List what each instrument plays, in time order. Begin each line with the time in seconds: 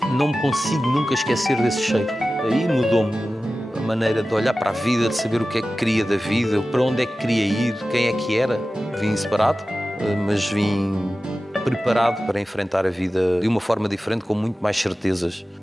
0.01 steel-string acoustic guitar E3 G3 D4 E4 B4, pedal steel guitar B5
0.21 pedal steel guitar G#5
0.33 steel-string acoustic guitar A2 C#3 E3 A3 C#4 G4, pedal steel guitar A5
0.52 pedal steel guitar C#6
0.63 steel-string acoustic guitar A2 C#3 E3 A3 C#4 G4, pedal steel guitar B5
0.84 pedal steel guitar C6
0.95 steel-string acoustic guitar A2 C#3 E3 A3 C#4 G4, pedal steel guitar C#6
1.15 pedal steel guitar A5
1.26 steel-string acoustic guitar A2 C#3 E3 A3 C#4 G4, pedal steel guitar B5
1.46 pedal steel guitar G5
1.57 steel-string acoustic guitar D3 A3 C4 F#4 A4, pedal steel guitar F#5
1.77 pedal steel guitar A4
1.88 steel-string acoustic guitar D3 A3 C4 F#4 A4, pedal steel guitar C5
2.08 pedal steel guitar E5
2.19 steel-string acoustic guitar D3 A3 C4 F#4 A4, pedal steel guitar F#5
2.39 pedal steel guitar D5
2.50 steel-string acoustic guitar D3 A3 C4 F#4 A4, pedal steel guitar E5
2.69 pedal steel guitar C5
2.81 steel-string acoustic guitar A2 C#3 E3 A3 C#4 G4, pedal steel guitar C#5
3.01 pedal steel guitar G4
3.12 steel-string acoustic guitar A2 C#3 E3 A3 C#4 G4
3.43 steel-string acoustic guitar A2 C#3 E3 A3 C#4 G4
3.75 steel-string acoustic guitar A2 C#3 E3 A3 C#4 G4
4.06 steel-string acoustic guitar D3 A3 C4 F#4 A4, pedal steel guitar D5
4.25 pedal steel guitar E5
4.37 steel-string acoustic guitar D3 A3 C4 F#4 A4
4.57 pedal steel guitar F#5
4.68 steel-string acoustic guitar D3 A3 C4 F#4 A4, pedal steel guitar D5
5.00 steel-string acoustic guitar D3 A3 C4 F#4 A4
5.19 pedal steel guitar E5
5.31 steel-string acoustic guitar G2 D3 F3 B3 D4 G4, pedal steel guitar D5
5.62 steel-string acoustic guitar G2 D3 F3 B3 D4 G4, pedal steel guitar B4
5.81 pedal steel guitar D5
5.93 steel-string acoustic guitar G2 D3 F3 B3 D4 G4
6.24 steel-string acoustic guitar G2 D3 F3 B3 D4 G4
6.44 pedal steel guitar A4
6.56 steel-string acoustic guitar D3 A3 C4 F#4 A4
6.76 pedal steel guitar C5
6.87 steel-string acoustic guitar D3 A3 C4 F#4 A4, pedal steel guitar D5
7.18 steel-string acoustic guitar D3 A3 C4 F#4 A4, pedal steel guitar E5
7.49 steel-string acoustic guitar D3 A3 C4 F#4 A4, pedal steel guitar D5
7.81 steel-string acoustic guitar D3 A3 C4 F#4 A4, pedal steel guitar C5
8.12 steel-string acoustic guitar D3 A3 C4 F#4 A4
8.43 steel-string acoustic guitar D3 A3 C4 F#4 A4
8.74 steel-string acoustic guitar D3 A3 C4 F#4 A4
8.94 pedal steel guitar B4
9.06 steel-string acoustic guitar G2 D3 F3 B3 D4 G4
9.25 pedal steel guitar D5
9.36 steel-string acoustic guitar G2 D3 F3 B3 D4 G4, pedal steel guitar E5
9.68 steel-string acoustic guitar G2 D3 F3 B3 D4 G4, pedal steel guitar F5
9.99 steel-string acoustic guitar G2 D3 F3 B3 D4 G4, pedal steel guitar E5
10.30 steel-string acoustic guitar G2 D3 F3 B3 D4 G4, pedal steel guitar D5
10.61 steel-string acoustic guitar G2 D3 F3 B3 D4 G4
10.93 steel-string acoustic guitar G2 D3 F3 B3 D4 G4
11.23 steel-string acoustic guitar G2 D3 F3 B3 D4 G4
11.56 steel-string acoustic guitar D3 A3 C4 F#4 A4, pedal steel guitar D5
11.74 pedal steel guitar E5
11.86 steel-string acoustic guitar D3 A3 C4 F#4 A4
12.05 pedal steel guitar F#5
12.17 steel-string acoustic guitar D3 A3 C4 F#4 A4, pedal steel guitar F#5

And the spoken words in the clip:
Não me consigo nunca esquecer desse cheiro. Aí mudou-me a maneira de olhar para a vida, de saber o que é que queria da vida, para onde é que queria ir, quem é que era. Vim separado, uh, mas vim preparado para enfrentar a vida de uma forma diferente, com muito mais certezas,